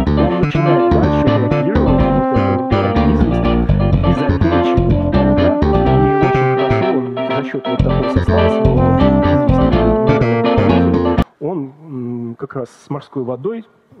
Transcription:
0.06 slap bass D2, muted clean electric guitar stroke
0.17 clean electric guitar C4 F4 A4 D5
0.29 clean electric guitar C4 F4 A4 D5
0.42 slap bass D3, muted clean electric guitar stroke
0.54 slap bass D3, trombone F4, muted clean electric guitar stroke
0.66 clean electric guitar C4 F4 A4 D5
0.77 clean electric guitar C4 F4 A4 D5
0.90 slap bass D2, muted clean electric guitar stroke
1.03 slap bass D2, trombone D4
1.14 muted clean electric guitar stroke
1.26 slap bass A2, clean electric guitar C4 F4 A4 D5
1.38 trombone D4, muted clean electric guitar stroke
1.50 slap bass D3, clean electric guitar C4 F4 A4 D5
1.63 muted clean electric guitar stroke
1.75 slap bass D2, trombone C4, muted clean electric guitar stroke
1.86 slap bass F1, clean electric guitar C4 F4 A4 D5
1.98 slap bass G1, clean electric guitar A#3 F4 G4 D5
2.11 muted clean electric guitar stroke
2.22 muted clean electric guitar stroke
2.34 slap bass G2, clean electric guitar A#3 F4 G4 D5
2.47 muted clean electric guitar stroke
2.59 muted clean electric guitar stroke
2.70 slap bass G2, clean electric guitar A#3 F4 G4 D5, trombone A#3
2.83 clean electric guitar A#3 F4 G4 D5
2.95 slap bass D2, clean electric guitar A#3 F4 G4 D5
3.07 muted clean electric guitar stroke
3.19 slap bass A#1, muted clean electric guitar stroke
3.31 clean electric guitar A#3 F4 G4 D5
3.43 slap bass A#1, clean electric guitar A#3 F4 G4 D5
3.56 muted clean electric guitar stroke
3.68 slap bass G1, muted clean electric guitar stroke
3.80 clean electric guitar A#3 F4 G4 D5
3.92 slap bass F1, muted clean electric guitar stroke
4.04 clean electric guitar C4 F4 A4 D5
4.16 clean electric guitar C4 F4 A4 D5
4.28 slap bass F2, muted clean electric guitar stroke
4.40 slap bass F2, trombone F4, muted clean electric guitar stroke
4.52 clean electric guitar C4 F4 A4 D5
4.64 clean electric guitar C4 F4 A4 D5
4.76 slap bass F1, muted clean electric guitar stroke
4.89 slap bass F1, trombone D4
5.01 muted clean electric guitar stroke
5.13 slap bass C2, clean electric guitar C4 F4 A4 D5, trombone D4
5.25 muted clean electric guitar stroke
5.36 slap bass F2, clean electric guitar C4 F4 A4 D5
5.49 muted clean electric guitar stroke
5.61 slap bass D2, trombone G4, muted clean electric guitar stroke
5.73 slap bass A#1, clean electric guitar C4 F4 A4 D5
5.85 slap bass C2, clean electric guitar C4 G4 A#4 E5
5.97 muted clean electric guitar stroke
6.09 muted clean electric guitar stroke
6.21 slap bass C3, clean electric guitar C4 G4 A#4 E5
6.33 slap bass C3, muted clean electric guitar stroke
6.45 muted clean electric guitar stroke
6.57 clean electric guitar C4 G4 A#4 E5
6.69 slap bass A2, clean electric guitar C4 G4 A#4 E5
6.80 clean electric guitar C4 G4 A#4 E5
6.93 muted clean electric guitar stroke
7.05 muted clean electric guitar stroke
7.17 clean electric guitar C4 G4 A#4 E5
7.29 clean electric guitar C4 G4 A#4 E5
7.41 muted clean electric guitar stroke
7.53 muted clean electric guitar stroke
7.65 clean electric guitar C4 G4 A#4 E5
7.77 slap bass F1, muted clean electric guitar stroke
7.89 clean electric guitar C4 G4 A4 D5
8.02 clean electric guitar C4 G4 A4 D5
8.14 slap bass F2, muted clean electric guitar stroke
8.26 slap bass F2, trombone A3, muted clean electric guitar stroke
8.38 clean electric guitar C4 G4 A4 D5
8.50 clean electric guitar C4 G4 A4 D5
8.61 slap bass F1, muted clean electric guitar stroke
8.76 slap bass F1, trombone C4
8.86 muted clean electric guitar stroke
8.98 slap bass C2, clean electric guitar C4 G4 A4 D5, trombone D4
9.10 muted clean electric guitar stroke
9.22 slap bass F2, clean electric guitar C4 G4 A4 D5
9.34 muted clean electric guitar stroke
9.46 slap bass F1, trombone C4, muted clean electric guitar stroke
9.58 slap bass A1, clean electric guitar C4 G4 A4 D5
9.71 slap bass A#1, trombone A3, clean electric guitar C4 F4 A4 D5
9.82 muted clean electric guitar stroke
9.95 muted clean electric guitar stroke
10.07 slap bass A#2, clean electric guitar C4 F4 A4 D5
10.20 slap bass A#2, trombone A#3, muted clean electric guitar stroke
10.32 muted clean electric guitar stroke
10.44 clean electric guitar C4 F4 A4 D5
10.56 slap bass G2, clean electric guitar C4 F4 A4 D5
10.68 slap bass F2, clean electric guitar C4 F4 A4 D5
10.80 muted clean electric guitar stroke
10.93 slap bass F2, muted clean electric guitar stroke
11.05 clean electric guitar C4 F4 A4 D5
11.17 slap bass A#1, clean electric guitar C4 F4 A4 D5

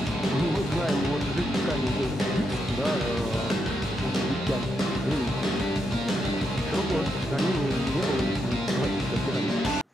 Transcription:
0.06 picked electric bass D1, distorted electric guitar D2 A2 D3, kick, open hi-hat
0.22 picked electric bass F#1, distorted electric guitar F#2 C#3 F#3, snare, open hi-hat
0.39 picked electric bass A#1, distorted electric guitar A#2 F3 A#3, kick, open hi-hat
0.55 picked electric bass D1, distorted electric guitar D2 A2, kick, open hi-hat
0.72 picked electric bass C2, distorted electric guitar C3 G3 C4, kick, open hi-hat
0.88 picked electric bass D1, distorted electric guitar D2 A2, snare, open hi-hat
1.04 picked electric bass A#1, distorted electric guitar A#2 F3 A#3, kick, open hi-hat
1.21 picked electric bass D1, distorted electric guitar D2 A2 D3, kick, open hi-hat
1.37 picked electric bass F#1, distorted electric guitar F#2 C#3 F#3, kick, open hi-hat
1.54 snare, open hi-hat
1.70 picked electric bass G1, distorted electric guitar G2 D3 G3, kick, open hi-hat
1.87 picked electric bass G1, distorted electric guitar G2 D3 G3, kick, open hi-hat
2.03 picked electric bass G1, distorted electric guitar G2 D3, kick, open hi-hat
2.19 picked electric bass G#1, distorted electric guitar G#2 D#3 G#3, snare, open hi-hat
2.35 picked electric bass G1, distorted electric guitar G2 D3, kick, open hi-hat
2.52 picked electric bass B1, distorted electric guitar B2 F#3 B3, kick, open hi-hat
2.68 picked electric bass G1, distorted electric guitar G2 D3 G3, kick, open hi-hat
2.85 picked electric bass B1, distorted electric guitar B2 F#3 B3, snare, open hi-hat
3.01 picked electric bass D#2, distorted electric guitar D#3 A#3 D#4, kick, open hi-hat
3.17 picked electric bass G1, distorted electric guitar G2 D3, kick, open hi-hat
3.33 picked electric bass F2, distorted electric guitar F3 C4 F4, kick, open hi-hat
3.48 picked electric bass G1, distorted electric guitar G2 D3, snare, open hi-hat
3.66 picked electric bass D#2, distorted electric guitar D#3 A#3 D#4, kick, open hi-hat
3.82 picked electric bass G#1, distorted electric guitar G#2 D#3 G#3, kick, open hi-hat
3.98 picked electric bass G1, distorted electric guitar G2 D3 G3, kick, open hi-hat
4.14 picked electric bass D#2, distorted electric guitar D#3 A#3 D#4, snare, open hi-hat
4.29 picked electric bass F2, distorted electric guitar F3 C4 F4, kick
4.46 picked electric bass C2, distorted electric guitar C3 G3 C4, kick, open hi-hat
4.63 picked electric bass C2, distorted electric guitar C3 G3, kick, open hi-hat
4.78 picked electric bass C2, distorted electric guitar C3 G3 C4, snare, open hi-hat
4.95 picked electric bass C2, distorted electric guitar C3 G3, kick, open hi-hat
5.11 picked electric bass D#2, distorted electric guitar D#3 A#3 D#4, kick, open hi-hat
5.27 picked electric bass C2, distorted electric guitar C3 G3 C4, kick, open hi-hat
5.36 snare
5.43 picked electric bass D#2, distorted electric guitar D#3 A#3 D#4, snare, open hi-hat
5.59 picked electric bass G2, distorted electric guitar G3 D4 G4, kick, open hi-hat
5.74 picked electric bass C2, distorted electric guitar C3 G3, kick, open hi-hat
5.91 picked electric bass A#2, distorted electric guitar A#3 F4 A#4, kick, open hi-hat
6.07 picked electric bass C2, distorted electric guitar C3 G3, snare, open hi-hat
6.25 picked electric bass G2, distorted electric guitar G3 D4 G4, kick, open hi-hat
6.41 picked electric bass C2, distorted electric guitar C3 G3 C4, kick, open hi-hat
6.57 picked electric bass D#2, distorted electric guitar D#3 A#3 D#4, kick, open hi-hat
6.74 snare, open hi-hat
6.90 picked electric bass F#2, distorted electric guitar F#3 C#4 F#4, kick, open hi-hat
7.06 picked electric bass C2, distorted electric guitar C3 G3 C4, kick, open hi-hat
7.22 picked electric bass C2, distorted electric guitar C3 G3, kick, open hi-hat
7.38 picked electric bass C2, distorted electric guitar C3 G3 C4, snare, open hi-hat
7.54 picked electric bass C2, distorted electric guitar C3 G3, kick, open hi-hat
7.70 picked electric bass D#2, distorted electric guitar D#3 A#3 D#4, kick, open hi-hat
7.87 picked electric bass C2, distorted electric guitar C3 G3 C4, kick, open hi-hat
7.95 snare
8.02 picked electric bass D#2, distorted electric guitar D#3 A#3 D#4, snare, open hi-hat
8.19 picked electric bass G2, distorted electric guitar G3 D4 G4, kick, open hi-hat
8.35 picked electric bass C2, distorted electric guitar C3 G3, kick, open hi-hat
8.51 picked electric bass A#2, distorted electric guitar A#3 F4 A#4, kick, open hi-hat
8.67 picked electric bass C2, distorted electric guitar C3 G3, snare, open hi-hat
8.83 picked electric bass G2, distorted electric guitar G3 D4 G4, kick, open hi-hat
9.00 picked electric bass C2, distorted electric guitar C3 G3 C4, kick, open hi-hat
9.16 picked electric bass C2, distorted electric guitar C3 G3 C4, kick, open hi-hat
9.24 snare
9.32 picked electric bass G2, distorted electric guitar G3 D4 G4, snare
9.48 picked electric bass A#2, distorted electric guitar A#3 F4 A#4, snare
9.63 picked electric bass D1, distorted electric guitar D2 A2 D3, lead electric guitar D4 A5, kick, crash

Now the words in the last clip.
мы знаем, вот жидкий камень, такой гипс, да, э, у египтян, да и это, широкого распространения не было, если не брать сюда керамику.